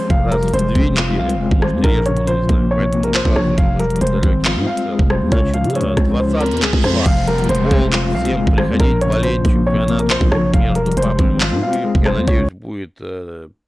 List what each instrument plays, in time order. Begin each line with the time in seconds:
Already playing: clean electric guitar G#3 C4
0.10 808-style bass F1, clean electric guitar F3, grand piano F5, kick, closed hi-hat
0.32 clean electric guitar G3, grand piano A#4, closed hi-hat
0.43 closed hi-hat
0.48 closed hi-hat
0.53 808-style bass F1, clean electric guitar G#3, grand piano C5, closed hi-hat
0.59 closed hi-hat
0.75 808-style bass F1, clean electric guitar C4, kick, closed hi-hat
0.97 clean electric guitar F4, clap, closed hi-hat
1.19 808-style bass C2, clean electric guitar C4, grand piano F5
1.29 closed hi-hat
1.35 808-style bass F1
1.40 clean electric guitar G#3
1.51 808-style bass G#1, kick
1.62 clean electric guitar G3, grand piano C5, cross-stick
1.73 808-style bass F2
1.83 808-style bass A#1, clean electric guitar A#2, grand piano A#4, kick, closed hi-hat
2.06 clean electric guitar C#3, grand piano C#5, closed hi-hat
2.17 closed hi-hat
2.27 clean electric guitar F3, grand piano C5, closed hi-hat
2.49 808-style bass A#1, clean electric guitar A#3, kick, closed hi-hat
2.71 clean electric guitar C3, grand piano C#5
2.93 clean electric guitar A#3, closed hi-hat
3.03 grand piano A#4, closed hi-hat
3.14 clean electric guitar F3, grand piano C5, clap, closed hi-hat
3.25 808-style bass A#1, kick
3.36 808-style bass A#1, clean electric guitar C#3, grand piano C#5, cross-stick
3.58 808-style bass F1, clean electric guitar F3, grand piano F5, kick, closed hi-hat
3.79 808-style bass E1, clean electric guitar G3, grand piano A#4, closed hi-hat
3.90 808-style bass F1, closed hi-hat
3.96 closed hi-hat
4.01 808-style bass F1, clean electric guitar G#3, grand piano C5, closed hi-hat
4.07 closed hi-hat
4.23 808-style bass G#1, clean electric guitar C4, kick, closed hi-hat
4.45 clean electric guitar F4, clap, closed hi-hat
4.56 808-style bass G#2
4.66 clean electric guitar C4, grand piano F5
4.77 closed hi-hat
4.88 clean electric guitar G#3
4.99 808-style bass F1, kick
5.10 clean electric guitar G3, grand piano C5, cross-stick
5.21 808-style bass F2
5.32 808-style bass C#2, clean electric guitar C#3, grand piano C#5, kick, closed hi-hat
5.53 clean electric guitar F3, grand piano F5, closed hi-hat
5.64 808-style bass C#3, closed hi-hat
5.70 closed hi-hat
5.75 clean electric guitar G#3, grand piano C#5, closed hi-hat
5.81 808-style bass C#2, closed hi-hat
5.97 808-style bass C#2, clean electric guitar C4, kick, cross-stick, closed hi-hat
6.19 clean electric guitar C#4, grand piano C5, reverse cymbal
6.41 clean electric guitar C4, grand piano A#4, closed hi-hat
6.46 closed hi-hat
6.51 808-style bass E2, closed hi-hat
6.57 closed hi-hat
6.62 808-style bass C#2, clean electric guitar G#3, grand piano G#4, clap, closed hi-hat
6.73 808-style bass C#2, kick
6.84 808-style bass F2, clean electric guitar F3, grand piano C5, cross-stick, open hi-hat
7.06 808-style bass F1, clean electric guitar F3, grand piano F5, kick, closed hi-hat, crash, downlifter
7.27 clean electric guitar G3, grand piano A#4, closed hi-hat
7.38 closed hi-hat
7.44 closed hi-hat
7.49 808-style bass F1, clean electric guitar G#3, grand piano C5, closed hi-hat
7.55 closed hi-hat
7.71 808-style bass F1, clean electric guitar C4, kick, closed hi-hat
7.93 clean electric guitar F4, clap, closed hi-hat
8.14 808-style bass C2, clean electric guitar C4, grand piano F5
8.25 closed hi-hat
8.31 808-style bass F1
8.36 clean electric guitar G#3
8.47 808-style bass G#1, kick
8.58 clean electric guitar G3, grand piano C5, cross-stick
8.69 808-style bass F2
8.79 808-style bass A#1, clean electric guitar A#2, grand piano A#4, kick, closed hi-hat
9.01 clean electric guitar C#3, grand piano C#5, closed hi-hat
9.12 closed hi-hat
9.23 clean electric guitar F3, grand piano C5, closed hi-hat
9.45 808-style bass A#1, clean electric guitar A#3, kick, closed hi-hat
9.67 clean electric guitar C3, grand piano C#5
9.88 clean electric guitar A#3, closed hi-hat
9.99 grand piano A#4, closed hi-hat
10.09 clean electric guitar F3, grand piano C5, clap, closed hi-hat
10.21 808-style bass A#1, kick
10.31 808-style bass A#1, clean electric guitar C#3, grand piano C#5, cross-stick
10.54 808-style bass F1, clean electric guitar F3, grand piano F5, kick, closed hi-hat
10.75 808-style bass E1, clean electric guitar G3, grand piano A#4, closed hi-hat
10.86 808-style bass F1, closed hi-hat
10.92 closed hi-hat
10.97 808-style bass F1, clean electric guitar G#3, grand piano C5, closed hi-hat
11.02 closed hi-hat
11.19 808-style bass G#1, clean electric guitar C4, kick, closed hi-hat
11.40 clean electric guitar F4, clap, closed hi-hat
11.51 808-style bass G#2
11.62 clean electric guitar C4, grand piano F5
11.73 closed hi-hat
11.84 clean electric guitar G#3
11.95 808-style bass F1, kick
12.06 clean electric guitar G3, grand piano C5, cross-stick
12.17 808-style bass F2
12.27 808-style bass C#2, clean electric guitar C#3, grand piano C#5, kick, closed hi-hat